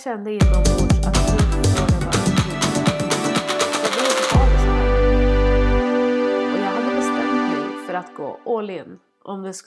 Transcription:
0.41 2.36 B3 medium
0.41 4.31 D4 medium
0.41 0.50 G4 medium
0.41 2.36 G4 medium
0.41 1.15 D5 medium
0.41 1.16 D5 loud
0.41 4.36 E5 medium
0.41 4.36 E6 medium
0.41 kick loud
0.41 clap soft
0.41 closed hi-hat medium
0.41 maracas soft
0.54 0.62 G3 medium
0.54 closed hi-hat soft
0.65 0.74 G1 medium
0.65 0.74 G3 medium
0.65 0.72 B3 medium
0.65 0.72 D4 medium
0.65 0.72 G4 medium
0.65 0.72 D5 medium
0.65 open hi-hat medium
0.65 high bongo medium
0.65 maracas medium
0.78 0.86 G1 medium
0.78 0.86 G3 medium
0.78 closed hi-hat soft
0.78 maracas medium
0.90 0.99 G4 medium
0.90 kick loud
0.90 closed hi-hat medium
0.90 maracas soft
1.03 1.11 G3 medium
1.03 closed hi-hat soft
1.03 high conga medium
1.15 1.23 G1 medium
1.15 1.61 B3 medium
1.15 1.61 D4 medium
1.15 1.24 F#4 medium
1.15 1.61 G4 medium
1.15 1.61 D5 medium
1.15 1.79 E5 medium
1.15 clap medium
1.15 open hi-hat loud
1.15 high bongo soft
1.15 maracas medium
1.28 1.35 G1 medium
1.28 1.36 G3 medium
1.28 closed hi-hat soft
1.28 maracas soft
1.39 1.48 G3 medium
1.39 kick loud
1.39 clap medium
1.39 closed hi-hat medium
1.39 maracas soft
1.52 1.60 E4 loud
1.52 closed hi-hat soft
1.64 1.72 G2 medium
1.64 1.73 G3 medium
1.64 1.70 B3 medium
1.64 1.70 D4 medium
1.64 1.70 G4 medium
1.64 1.70 D5 medium
1.64 open hi-hat loud
1.64 high bongo medium
1.64 maracas medium
1.77 1.84 G1 medium
1.77 1.85 G3 medium
1.77 clap medium
1.77 closed hi-hat soft
1.77 maracas medium
1.89 1.97 G3 medium
1.89 kick loud
1.89 open hi-hat medium
1.89 maracas soft
2.01 2.09 F#4 medium
2.01 closed hi-hat soft
2.01 low conga medium
2.13 2.21 D1 loud
2.13 2.22 G3 medium
2.13 2.19 B3 medium
2.13 2.20 D4 medium
2.13 2.19 G4 medium
2.13 2.19 D5 medium
2.13 clap medium
2.13 open hi-hat loud
2.13 high bongo medium
2.13 maracas medium
2.26 2.34 G1 medium
2.26 2.34 G3 medium
2.26 closed hi-hat soft
2.26 high conga medium
2.26 maracas medium
2.38 4.33 G3 medium
2.38 4.33 E4 medium
2.38 4.33 F#4 medium
2.38 4.33 A4 medium
2.38 2.46 A4 loud
2.38 kick loud
2.38 clap medium
2.38 closed hi-hat medium
2.38 maracas soft
2.50 2.59 D4 medium
2.50 closed hi-hat soft
2.62 2.71 G1 medium
2.62 2.69 A3 medium
2.62 2.71 D4 medium
2.62 2.69 E4 medium
2.62 2.69 F#4 medium
2.62 2.69 D5 medium
2.62 clap medium
2.62 open hi-hat loud
2.62 high bongo soft
2.62 maracas medium
2.75 2.83 G1 medium
2.75 2.83 D4 medium
2.75 closed hi-hat soft
2.75 maracas medium
2.87 2.96 A4 medium
2.87 3.76 D5 loud
2.87 3.76 D5 medium
2.87 kick loud
2.87 clap medium
2.87 closed hi-hat medium
2.87 maracas soft
3.00 3.08 D4 medium
3.00 kick medium
3.00 closed hi-hat soft
3.00 high conga medium
3.11 3.20 G1 medium
3.11 3.58 A3 medium
3.11 3.58 E4 medium
3.11 3.58 F#4 medium
3.11 3.20 F#4 medium
3.11 3.58 D5 medium
3.11 clap medium
3.11 open hi-hat loud
3.11 high bongo medium
3.11 maracas medium
3.24 3.32 G1 medium
3.24 3.32 D4 medium
3.24 closed hi-hat soft
3.24 low conga medium
3.24 maracas medium
3.36 3.45 D4 medium
3.36 kick loud
3.36 clap medium
3.36 closed hi-hat medium
3.36 maracas soft
3.49 3.57 F#4 loud
3.49 clap medium
3.49 closed hi-hat soft
3.61 3.69 G2 medium
3.61 3.67 A3 medium
3.61 3.69 D4 medium
3.61 3.67 E4 medium
3.61 3.67 F#4 medium
3.61 3.67 D5 medium
3.61 clap medium
3.61 open hi-hat loud
3.61 high bongo medium
3.61 maracas medium
3.73 3.81 G1 medium
3.73 3.82 D4 medium
3.73 clap medium
3.73 open hi-hat medium
3.73 maracas medium
3.85 3.94 D4 medium
3.85 4.30 C5 medium
3.85 4.30 C5 loud
3.85 kick loud
3.85 clap loud
3.85 closed hi-hat medium
3.85 maracas soft
3.92 clap medium
3.98 4.06 F#4 medium
3.98 clap medium
3.98 closed hi-hat soft
4.04 clap medium
4.10 4.18 G1 loud
4.10 4.16 A3 medium
4.10 4.19 D4 medium
4.10 4.16 E4 medium
4.10 4.16 F#4 medium
4.10 4.16 D5 medium
4.10 clap loud
4.10 open hi-hat loud
4.10 high bongo soft
4.10 maracas loud
4.16 clap loud
4.23 4.30 G1 medium
4.23 4.31 D4 medium
4.23 clap medium
4.23 closed hi-hat soft
4.23 high conga medium
4.23 low conga medium
4.23 maracas medium
4.29 clap loud
4.35 5.78 G1 medium
4.35 7.52 B3 medium
4.35 7.51 D4 medium
4.35 7.52 D4 medium
4.35 7.51 G4 medium
4.35 7.52 G4 medium
4.35 7.51 B4 loud
4.35 7.52 B4 medium
4.35 7.51 D5 medium
4.35 kick loud

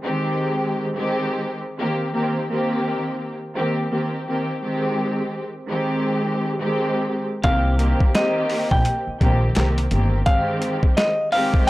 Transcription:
0.03 0.87 D#3 medium
0.03 0.87 G#3 medium
0.03 0.87 C4 medium
0.03 0.87 G4 loud
0.94 1.58 D#3 medium
0.94 1.59 G#3 loud
0.94 1.59 C4 medium
0.94 1.59 G4 loud
1.79 2.12 D#3 medium
1.79 2.12 A#3 medium
1.79 2.12 C4 medium
1.79 2.13 G4 loud
2.13 2.47 D#3 medium
2.13 2.47 A#3 medium
2.13 2.47 C4 medium
2.13 2.48 G4 medium
2.50 3.33 D#3 loud
2.50 3.34 A#3 medium
2.50 3.34 C4 medium
2.50 3.34 G4 loud
3.55 3.89 D#3 medium
3.55 3.89 A#3 medium
3.55 3.89 C4 medium
3.55 3.89 G4 loud
3.91 4.24 D#3 medium
3.91 4.24 A#3 medium
3.91 4.25 C4 medium
3.91 4.25 G4 medium
4.27 4.60 D#3 medium
4.27 4.60 A#3 medium
4.27 4.60 C4 medium
4.27 4.60 G4 medium
4.61 5.45 D#3 loud
4.61 5.45 G#3 medium
4.61 5.46 C4 medium
4.61 5.46 G4 loud
5.68 6.51 D#3 medium
5.68 6.52 G#3 medium
5.68 6.52 C4 medium
5.68 6.52 G4 loud
6.59 7.23 D#3 loud
6.59 7.23 G#3 medium
6.59 7.24 C4 medium
6.59 7.24 G4 loud
7.43 7.92 C2 loud
7.43 7.77 D#3 medium
7.43 7.77 A#3 medium
7.43 7.77 C4 medium
7.43 7.77 G4 loud
7.43 8.11 F5 loud
7.43 kick loud
7.43 closed hi-hat medium
7.78 8.12 D#3 loud
7.78 8.12 A#3 medium
7.78 8.12 C4 medium
7.78 8.12 G4 loud
7.78 closed hi-hat medium
8.00 kick loud
8.14 8.98 D#3 loud
8.14 8.98 A#3 medium
8.14 8.98 C4 medium
8.14 8.99 G4 loud
8.14 8.69 D#5 medium
8.14 snare loud
8.14 clap medium
8.14 closed hi-hat medium
8.50 open hi-hat medium
8.71 8.83 A#1 medium
8.71 10.22 G5 medium
8.71 kick medium
8.85 closed hi-hat loud
9.07 muted upright bass stroke soft
9.20 9.50 A#1 medium
9.20 9.54 D#3 loud
9.20 9.54 A#3 medium
9.20 9.54 C4 medium
9.20 9.54 G4 loud
9.20 kick loud
9.20 closed hi-hat medium
9.55 9.86 C2 medium
9.55 9.89 D#3 medium
9.55 9.89 A#3 medium
9.55 9.89 C4 medium
9.55 9.89 G4 medium
9.55 snare loud
9.55 clap medium
9.55 closed hi-hat medium
9.78 closed hi-hat medium
9.91 10.21 G1 medium
9.91 10.24 D#3 medium
9.91 10.25 A#3 medium
9.91 10.25 C4 medium
9.91 10.25 G4 medium
9.91 closed hi-hat medium
10.26 11.10 D#3 loud
10.26 11.10 G#3 medium
10.26 11.10 C4 medium
10.26 11.10 G4 loud
10.26 10.93 F5 loud
10.26 kick loud
10.26 closed hi-hat medium
10.62 closed hi-hat medium
10.83 kick loud
10.97 11.29 D#5 medium
10.97 snare loud
10.97 clap medium
10.97 closed hi-hat medium
11.32 11.69 D#3 loud
11.32 11.69 G#3 medium
11.32 11.69 C4 medium
11.32 11.69 G4 loud
11.32 11.64 F5 medium
11.32 open hi-hat medium
11.54 kick medium

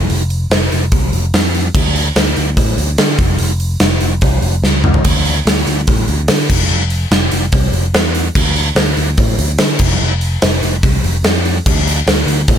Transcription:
0.10 0.45 F1 loud
0.10 open hi-hat medium
0.30 open hi-hat medium
0.50 0.68 F1 medium
0.50 snare loud
0.50 open hi-hat medium
0.72 0.89 F1 medium
0.72 open hi-hat medium
0.92 1.10 C2 medium
0.92 kick loud
0.92 open hi-hat medium
1.13 1.30 F1 medium
1.13 open hi-hat medium
1.34 1.69 F2 medium
1.34 snare loud
1.34 open hi-hat medium
1.54 open hi-hat medium
1.75 2.10 D2 medium
1.75 kick loud
1.75 crash loud
1.96 open hi-hat medium
2.16 2.33 D2 medium
2.16 snare loud
2.16 open hi-hat medium
2.37 2.54 D2 medium
2.37 open hi-hat medium
2.57 2.75 A2 medium
2.57 kick loud
2.57 open hi-hat medium
2.78 2.95 D2 medium
2.78 open hi-hat medium
2.98 3.16 D3 medium
2.98 snare loud
2.98 open hi-hat medium
3.19 3.36 F1 medium
3.19 kick loud
3.19 open hi-hat medium
3.39 3.75 F1 loud
3.39 open hi-hat medium
3.60 open hi-hat medium
3.80 3.99 F1 medium
3.80 snare loud
3.80 open hi-hat medium
4.01 4.19 F1 medium
4.01 open hi-hat medium
4.21 4.40 C2 medium
4.21 kick loud
4.21 open hi-hat medium
4.42 4.60 F1 loud
4.42 open hi-hat medium
4.62 4.98 C#2 loud
4.62 snare medium
4.84 mid tom medium
4.94 floor tom medium
5.04 5.40 D2 medium
5.04 kick loud
5.04 open hi-hat medium
5.04 crash loud
5.25 open hi-hat medium
5.46 5.63 D2 medium
5.46 snare loud
5.46 open hi-hat medium
5.67 5.84 D2 medium
5.67 open hi-hat medium
5.87 6.05 A2 medium
5.87 kick loud
5.87 open hi-hat medium
6.08 6.26 D2 medium
6.08 open hi-hat medium
6.28 6.51 D3 medium
6.28 snare loud
6.28 open hi-hat medium
6.50 6.67 F1 medium
6.50 kick loud
6.50 crash loud
6.69 7.05 F1 loud
6.90 open hi-hat medium
7.11 7.29 F1 medium
7.11 snare loud
7.11 open hi-hat medium
7.31 7.49 F1 medium
7.31 open hi-hat medium
7.52 7.70 C2 medium
7.52 kick loud
7.52 open hi-hat medium
7.72 7.90 F1 medium
7.72 open hi-hat medium
7.94 8.29 E2 medium
7.94 snare loud
7.94 open hi-hat medium
8.15 open hi-hat medium
8.35 8.70 D2 medium
8.35 kick loud
8.35 crash medium
8.56 open hi-hat medium
8.75 8.93 D2 medium
8.75 snare loud
8.75 open hi-hat medium
8.97 9.15 D2 medium
8.97 open hi-hat medium
9.17 9.35 A2 medium
9.17 kick loud
9.17 open hi-hat medium
9.39 9.56 D2 medium
9.39 open hi-hat medium
9.58 9.77 D3 medium
9.58 snare loud
9.58 open hi-hat medium
9.79 9.97 F1 medium
9.79 kick loud
9.79 crash loud
10.02 10.36 F1 medium
10.21 open hi-hat medium
10.42 10.60 F1 medium
10.42 snare loud
10.42 open hi-hat medium
10.63 10.80 F1 medium
10.63 open hi-hat medium
10.83 11.01 C2 medium
10.83 kick loud
10.83 open hi-hat medium
11.03 11.21 F1 medium
11.03 open hi-hat medium
11.23 11.59 F2 medium
11.23 snare loud
11.23 open hi-hat medium
11.45 open hi-hat medium
11.66 12.01 D2 medium
11.66 kick loud
11.66 crash loud
11.87 open hi-hat medium
12.07 12.24 D2 medium
12.07 snare loud
12.07 open hi-hat medium
12.26 12.45 D2 medium
12.26 open hi-hat medium
12.48 12.58 A2 medium
12.48 kick loud
12.48 open hi-hat medium

